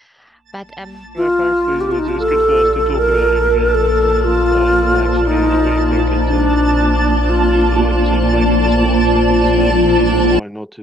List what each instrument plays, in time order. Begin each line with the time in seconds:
0.12 synth drone A#1, ambient pad A#3, synth texture A5
0.75 ambient pad D5
0.80 ambient pad F4
1.10 ambient pad A5
1.17 alto flute F4
1.81 alto flute G4
1.91 alto flute F4
1.99 alto flute D#4
2.09 alto flute F4, ambient pad C5
2.19 alto flute A4
2.98 alto flute A#4
3.74 alto flute A4
4.24 alto flute F4
5.27 alto flute D#4
6.28 alto flute D4
7.30 alto flute F4